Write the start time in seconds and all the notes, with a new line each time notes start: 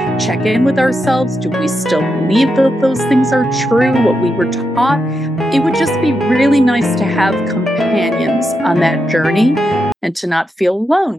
Already playing: F#4
0.06 B2 F#3 D#4
0.40 D#4
0.55 F#3
0.88 D#4
1.03 B2 D#4
1.52 F#3 C#5
1.86 B4
2.00 E3 G#3 D#4 F#4
2.35 A#4
2.47 G#3 F#4
2.96 B2 G#4
3.44 C#3
3.78 B2 F#4
3.93 A#2 A#3 C#4 E4 A#4
4.41 A#3
4.75 C#4
4.89 D#3
5.38 E3 G#4
5.71 G3 A#4
5.86 G#2 G#3 B3 F#4 B4
6.21 G#4
6.34 G#3 B4
6.67 B3
6.81 F3 A3 D#4 F4 C5
7.15 D#4
7.30 A3 C5
7.66 D5
7.78 A#3 E4 G#4 E5
8.12 C#5
8.27 C4 E5
8.60 C#4
8.76 D#3 A#3 C#4 D#4 C#5
9.24 E3 G4
9.55 G3 G#4
9.71 G#2 G#3 B3 F#4